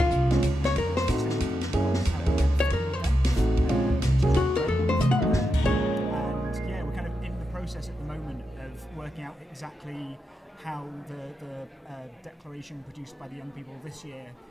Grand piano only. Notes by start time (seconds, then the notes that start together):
0.31 G#3 C4 C#4 F4
1.08 A3 C4 D#4 F#4
1.73 A#3 C#4 E4 G#4
2.26 A#3 C#4 E4 G#4
3.36 A3 C4 D#4 F#4
3.69 G#3 C4 C#4 F4
4.22 F#3 A#3 C#4 G#4
5.21 A3 C4 D#4 F#4
5.64 A#2 G#3 A#3 C#4 G#4
5.99 C5
6.06 D#5
6.15 G#5
6.24 C6
6.34 D#6
6.44 G#6
6.56 C7